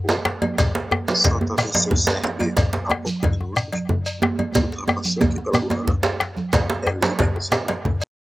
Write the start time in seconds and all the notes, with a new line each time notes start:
0.09 cowbell, djembe slap, shekere
0.25 bombo rim, djembe slap, high conga
0.42 bombo rim, cowbell, djembe tone, high conga
0.58 bombo low, cowbell, djembe slap, djembe bass, low conga, shekere
0.75 djembe slap
0.91 bombo rim, djembe tone
1.08 djembe slap, high conga, shekere
1.24 bombo rim, bombo low, cowbell, djembe slap, djembe bass, low conga
1.41 bombo rim, djembe slap, djembe tone
1.58 bombo rim, cowbell, djembe slap, shekere
1.74 bombo rim, cowbell, djembe slap, high conga
1.91 bombo rim, bombo low, djembe tone, djembe bass, low conga
2.07 cowbell, djembe slap, shekere
2.24 djembe slap, high conga
2.40 bombo rim, cowbell, djembe tone, high conga
2.57 bombo low, cowbell, djembe slap, low conga, djembe bass, shekere
2.73 djembe slap
2.90 bombo rim, cowbell, djembe tone
3.06 djembe slap, high conga, shekere
3.23 bombo rim, bombo low, cowbell, djembe slap, low conga, djembe bass
3.41 bombo rim, djembe slap, djembe tone
3.56 bombo rim, cowbell, shekere
3.72 bombo rim, cowbell, djembe slap, high conga
3.89 bombo rim, djembe tone, low conga, djembe bass
4.06 cowbell, shekere
4.22 bombo rim, djembe slap, djembe tone, high conga
4.39 bombo rim, cowbell, djembe tone, high conga
4.55 bombo low, cowbell, djembe tone, high conga, low conga, djembe bass, shekere
4.72 djembe slap
4.88 bombo rim, cowbell, djembe tone, high conga, shekere
5.05 bombo rim, djembe slap, high conga, shekere
5.21 bombo low, cowbell, djembe slap, djembe tone, djembe bass, low conga, shekere
5.38 djembe slap, djembe tone, high conga
5.53 bombo rim, cowbell, djembe tone, shekere
5.70 cowbell, djembe slap, djembe tone, shekere
5.87 bombo low, djembe slap, high conga, djembe tone, low conga, djembe bass
6.03 cowbell, djembe slap, shekere
6.20 bombo rim, djembe slap, high conga, shekere
6.37 high conga, djembe tone, shekere
6.53 bombo low, cowbell, djembe slap, low conga, djembe bass, shekere
6.70 djembe slap
6.86 bombo rim, cowbell, djembe tone
7.02 djembe slap, high conga, shekere
7.19 bombo rim, bombo low, cowbell, djembe slap, low conga, djembe bass
7.36 bombo rim, djembe slap, djembe tone
7.52 bombo rim, cowbell, djembe slap, shekere
7.68 bombo rim, cowbell, djembe slap, high conga
7.85 bombo rim, bombo low, djembe tone, low conga, djembe bass